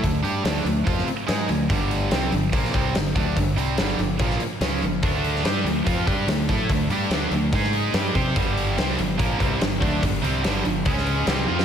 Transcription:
<<
  \new Staff \with { instrumentName = "Distorted electric guitar" } { \clef bass \time 4/4 \key g \minor \tempo 4 = 144 r1 | r1 | r1 | <d a d'>4 <g d' g'>8 <d a>8 <f c' f'>8 <g d' g'>8 <d a>8 <a e' a'>8 |
<d a>8 <g d' g'>8 <d a d'>8 <d a>8 <aes ees' aes'>4 <g d' g'>8 <c' g' c''>8 | <g, d g>4 <c g c'>8 <g, d>8 <bes, f bes>8 <c g c'>8 <g, d>8 <d a d'>8 | <g, d>8 <c g c'>8 <g, d g>8 <g, d>8 <cis gis cis'>4 <c g c'>8 <f c' f'>8 | }
  \new Staff \with { instrumentName = "Distorted electric guitar" } { \clef bass \time 4/4 \key g \minor <d a>8 <g d' g'>8 <d a d'>8 <d a>8 <f c' f'>8 r8 <aes ees' aes'>8 <d a>8 | <g, d g>4 <c g c'>8 <g, d>8 <bes, f bes>8 <c g c'>8 <g, d>8 <d a d'>8 | <g, d>8 <c g c'>8 <g, d g>8 <g, d>8 <bes, f bes>8 r8 <cis aes cis'>8 <g, d>8 | <d a d'>4 <g d' g'>8 <d a>8 <f c' f'>8 <g d' g'>8 <d a>8 <a e' a'>8 |
<d a>8 <g d' g'>8 <d a d'>8 <d a>8 <aes ees' aes'>4 <g d' g'>8 <c' g' c''>8 | <g, d g>4 <c g c'>8 <g, d>8 <bes, f bes>8 <c g c'>8 <g, d>8 <d a d'>8 | <g, d>8 <c g c'>8 <g, d g>8 <g, d>8 <cis gis cis'>4 <c g c'>8 <f c' f'>8 | }
  \new Staff \with { instrumentName = "Overdriven electric guitar" } { \clef bass \time 4/4 \key g \minor <d a>8 <g d' g'>8 <d a d'>8 <d a>8 <f c' f'>8 r8 <aes ees' aes'>8 <d a>8 | <g, d g>4 <c g c'>8 <g, d>8 <bes, f bes>8 <c g c'>8 <g, d>8 <d a d'>8 | <g, d>8 <c g c'>8 <g, d g>8 <g, d>8 <bes, f bes>8 r8 <cis aes cis'>8 <g, d>8 | <d a d'>4 <g d' g'>8 <d a>8 <f c' f'>8 <g d' g'>8 <d a>8 <a e' a'>8 |
<d a>8 <g d' g'>8 <d a d'>8 <d a>8 <aes ees' aes'>4 <g d' g'>8 <c' g' c''>8 | <g, d g>4 <c g c'>8 <g, d>8 <bes, f bes>8 <c g c'>8 <g, d>8 <d a d'>8 | <g, d>8 <c g c'>8 <g, d g>8 <g, d>8 <cis gis cis'>4 <c g c'>8 <f c' f'>8 | }
  \new Staff \with { instrumentName = "Fingered electric bass" } { \clef bass \time 4/4 \key g \minor d,8 g,8 d,8 d,8 f,8 r8 aes,8 d,8 | g,,4 c,8 g,,8 bes,,8 c,8 g,,8 d,8 | g,,8 c,8 g,,8 g,,8 bes,,8 r8 cis,8 g,,8 | d,4 g,8 d,8 f,8 g,8 d,8 a,8 |
d,8 g,8 d,8 d,8 aes,4 g,8 c8 | g,,4 c,8 g,,8 bes,,8 c,8 g,,8 d,8 | g,,8 c,8 g,,8 g,,8 cis,4 c,8 f,8 | }
  \new DrumStaff \with { instrumentName = "Drums" } \drummode { \time 4/4 <hho bd>8 hho8 <hho sn>8 hho8 <hho bd>16 sn16 hho8 <hho sn>8 hho8 | <hho bd>8 hho8 <hho sn>8 hho8 <hho bd>16 sn16 <hho bd>8 <hho sn>8 <hho bd>8 | <hho bd>8 hho8 <hho sn>8 hho8 <hho bd>16 sn16 hho8 <hho sn>8 hho8 | <hho bd>8 hho16 sn16 <hho sn>8 hho8 <hho bd>8 <hho bd>8 <hho sn>8 <hho bd>8 |
<hho bd>8 hho8 <hho sn>8 hho8 <hho bd>16 sn16 hho8 <hho sn>8 <hho bd>8 | <hho bd>8 hho8 <hho sn>8 hho8 <hho bd>8 <hho bd>8 <hho sn>8 <hho bd>8 | <hho bd>8 hho8 <hho sn>8 hho8 <hho bd>16 sn16 hho8 <hho sn>8 tommh16 sn16 | }
>>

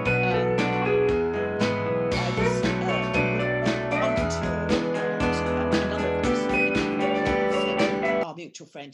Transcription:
<<
  \new Staff \with { instrumentName = "Electric slide guitar" } { \time 4/4 \key b \dorian \tempo 4 = 116 b'8 a'4 gis'4. r4 | r8 b'4 cis''8 b'8 d''4 e''8~ | e''2.~ e''8 r8 | r8 b'4 cis''16 d''8. cis''8 d''8 e''8 | }
  \new Staff \with { instrumentName = "Steel-string acoustic guitar" } { \time 4/4 \key b \dorian <b, fis b d' fis'>4 <b, fis b d' fis'>8 <b d' fis'>8 <e b e' gis'>8 <b e' gis'>8 <e b e' gis'>4 | <b, fis a d' a'>4 <fis a d' a'>8 <a d' a'>8 <b, fis a d' a'>4 <fis a d' a'>8 <a d' a'>8 | <e b d' gis'>4 <e b d' gis'>8 <b d' gis'>8 <e b d' gis'>4 <e b d' gis'>8 <b d' gis'>8 | <d e b d' g'>4 <e b d' g'>8 <b d' g'>8 <d e b d' g'>4 <e b d' g'>8 <b d' g'>8 | }
  \new Staff \with { instrumentName = "Clean electric guitar" } { \clef bass \time 4/4 \key b \dorian b,8 b8 d'8 fis'8 e,8 gis8 b8 e8 | b,8 a8 fis8 a8 d'8 fis8 a8 d'8 | e,8 gis8 e8 gis8 d'8 e8 gis8 d'8 | d8 g8 d8 g8 b8 d8 g8 b8 | }
  \new Staff \with { instrumentName = "Fingered electric bass" } { \clef bass \time 4/4 \key b \dorian b,,2 e,8 fis,,8 gis,,8 b,,8 | b,,8 b,,8 b,,4 b,,2 | e,8 e,8 e4 e,2 | d,8 d,8 d,4 d,2 | }
  \new DrumStaff \with { instrumentName = "Drums" } \drummode { \time 4/4 <hh bd>8 bd8 <hh sn>16 sn8. <hh bd>4 <hh sn>4 | <cymc bd>8 <hh bd>8 <hh bd sn>8 hh16 sn16 <hh bd>8 hh8 <hh sn>8 hh8 | <hh bd>8 <hh bd>8 <hh bd sn>8 hh8 <hh bd>8 hh8 <hh sn>8 hh8 | <hh bd>8 <hh bd>8 <hh bd sn>8 hh16 sn16 <hh bd>8 hh8 <hh sn>8 hh8 | }
>>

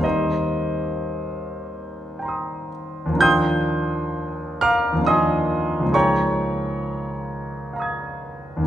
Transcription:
<<
  \new Staff \with { instrumentName = "Grand piano" } { \time 3/4 \key ees \major \tempo 4 = 63 << { <c'' ees''>2~ <c'' ees''>8 r8 | <g'' c''' ees''' g'''>4. <f'' bes'' d''' f'''>8 <ees'' aes'' c''' ees'''>4 | <des'' g'' bes'' des'''>2. | } \\ { r2 <g'' bes'' c''' ees'''>4 | r2. | r2 <f'' bes'' ees''' aes'''>4 | } >> }
  \new Staff \with { instrumentName = "Grand piano" } { \time 3/4 \key ees \major <ees, g bes c' ees'>2. | <ees, f bes d' f'>2 <ees, f bes d' f'>4 | <des, f bes ees' aes'>2. | }
>>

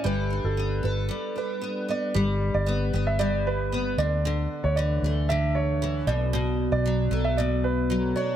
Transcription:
<<
  \new Staff \with { instrumentName = "Upright piano" } { \time 4/4 \key g \lydian \tempo 4 = 115 b'8. a'8. b'4 b'4 d''8~ | d''8. d''4 e''16 d''8 b'4 d''8~ | d''8. cis''16 d''4 e''8 cis''4 d''8~ | d''8. d''4 e''16 d''8 b'4 cis''8 | }
  \new Staff \with { instrumentName = "Steel-string acoustic guitar" } { \clef bass \time 4/4 \key g \lydian <g a'>8 d'8 b8 a'8 g8 d'8 b8 b8 | g4 b8 b8 g4 b8 d8 | d4 e8 a8 d4 e8 b,8 | b,4 fis8 a8 b,4 fis8 d'8 | }
  \new Staff \with { instrumentName = "Fingered electric bass" } { \clef bass \time 4/4 \key g \lydian g,,8. g,,8. g,,8 r2 | g,,8. g,,8. g,,2 d,8~ | d,8 r16 d,8. d,2 b,,8~ | b,,8. b,,8. b,,2 r8 | }
>>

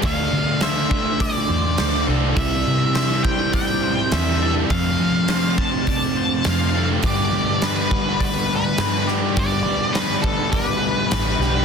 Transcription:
<<
  \new Staff \with { instrumentName = "Lead electric guitar" } { \time 4/4 \key g \mixolydian \tempo 4 = 103 f''4 e''4 d''4. r8 | e''4. g''8 g''4 e''8. r16 | f''4. a''8 a''4 f''8. r16 | d''4 b'4 b'8 b'4 r8 |
d''4 b'8 a'8 b'4 b'4 | }
  \new Staff \with { instrumentName = "Clean electric guitar" } { \time 4/4 \key g \mixolydian r4 c''4 d''8 c''8 c''8 a'8 | r4 c''4 d''8 c''8 c''8 a'8 | r4 c''4 d''8 c''8 c''8 a'8 | r4 b'4 d''8 b'8 b'8 g'8 |
r4 b'4 d''8 b'8 b'8 g'8 | }
  \new Staff \with { instrumentName = "Overdriven electric guitar" } { \clef bass \time 4/4 \key g \mixolydian <d a d' f'>2.~ <d a d' f'>8 <d a d' f'>8 | <c e g c' e'>2.~ <c e g c' e'>8 <c e g c' e'>8 | <f, c f a c' f'>2.~ <f, c f a c' f'>8 <f, c f a c' f'>8 | <g, d f g b g'>2.~ <g, d f g b g'>8 <g, d f g b g'>8 |
<g, d f g b g'>2.~ <g, d f g b g'>8 <g, d f g b g'>8 | }
  \new Staff \with { instrumentName = "Distorted electric guitar" } { \clef bass \time 4/4 \key g \mixolydian <d a d'>4. <d a d'>4. <d a d'>4 | <c g c'>4. <c g c'>4. <c g c'>4 | <f, c f>4. <f, c f>4. <f, c f>4 | <g, d g>4. <g, d g>4. <g, d g>4 |
<g, d g>4. <g, d g>4. <g, d g>4 | }
  \new Staff \with { instrumentName = "Fingered electric bass" } { \clef bass \time 4/4 \key g \mixolydian d,8 d2 e,8 d,8 c,8 | c,8 c2 r8 e,4 | f,8 f2 r8 f,4 | g,8 g2 r8 g,4 |
g,8 g2 r8 a,,8 b,,8 | }
  \new DrumStaff \with { instrumentName = "Drums" } \drummode { \time 4/4 <hho bd>4 <hho sn>8 bd8 <hho bd>4 <hho sn>4 | <hho bd>4 <hho sn>8 bd8 <hho bd>4 <hho sn>4 | <hho bd>4 <hho sn>8 bd8 <hho bd>4 <hho sn>4 | <hho bd>4 <hho sn>8 bd8 <hho bd>4 <hho sn>8 sn8 |
<hho bd>4 <hho sn>8 bd8 <hho bd>4 <hho sn>8 sn8 | }
>>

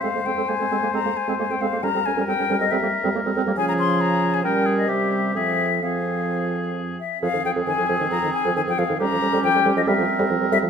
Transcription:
<<
  \new Staff \with { instrumentName = "Flute" } { \time 4/4 \key f \minor \tempo 4 = 135 f''8 g''8 aes''4 bes''8 aes''8 aes''16 g''16 f''8 | bes''8 aes''8 g''8. ees''16 e''4 r4 | aes''16 bes''16 c'''8 bes''8. aes''16 g''8. ees''16 e''4 | e''4 f''2 r8 e''8 |
f''8 g''8 aes''4 bes''8 aes''8 aes''16 g''16 f''8 | bes''4 g''8. ees''16 e''4 r8 e''8 | }
  \new Staff \with { instrumentName = "Oboe" } { \time 4/4 \key f \minor c''1 | bes'1 | aes'2 bes'8 aes'8 g'4 | aes'4 aes'2~ aes'8 r8 |
aes'1 | g'2 bes'2 | }
  \new Staff \with { instrumentName = "Clarinet" } { \time 4/4 \key f \minor c'16 bes16 c'16 c'16 bes16 c'16 c'16 bes16 c'16 bes16 r16 c'16 bes16 c'16 c'16 bes16 | des'16 c'16 des'16 des'16 c'16 des'16 des'16 c'16 c'16 bes16 r16 c'16 bes16 c'16 c'16 bes16 | des'2 des'4 c'4 | c'4 c'2~ c'8 r8 |
c'1 | des'2 c'2 | }
  \new Staff \with { instrumentName = "French horn" } { \clef bass \time 4/4 \key f \minor aes16 aes16 aes16 aes16 aes16 aes16 aes16 aes16 aes16 aes16 r16 aes16 aes16 aes16 aes16 aes16 | g16 g16 g16 g16 g16 g16 g16 g16 g16 g16 r16 g16 g16 g16 g16 g16 | f2 g4 g4 | f4 f2~ f8 r8 |
f16 ees16 f16 f16 ees16 f16 f16 ees16 f16 ees16 r16 f16 ees16 f16 f16 ees16 | g16 f16 g16 g16 f16 g16 g16 f16 g16 f16 r16 g16 f16 g16 g16 f16 | }
  \new Staff \with { instrumentName = "Bassoon" } { \clef bass \time 4/4 \key f \minor f,16 f,16 f,16 f,16 f,16 f,16 f,16 f,16 f,16 f,16 r16 f,16 f,16 f,16 f,16 f,16 | f,16 f,16 f,16 f,16 f,16 f,16 f,16 f,16 f,16 f,16 r16 f,16 f,16 f,16 f,16 f,16 | des2 bes,4 c4 | f,2.~ f,8 r8 |
f,16 f,16 f,16 f,16 f,16 f,16 f,16 f,16 f,16 f,16 r16 f,16 f,16 f,16 f,16 f,16 | f,16 f,16 f,16 f,16 f,16 f,16 f,16 f,16 f,16 f,16 r16 f,16 f,16 f,16 f,16 f,16 | }
>>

